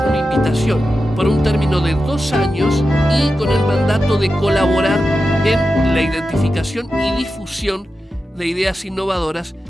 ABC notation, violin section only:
X:1
M:4/4
L:1/16
Q:1/4=105
K:C
V:1 name="Violin section"
c3 z12 z | g2 f2 e2 d2 B2 c2 d2 f e- | e12 z4 | e2 z12 z2 |]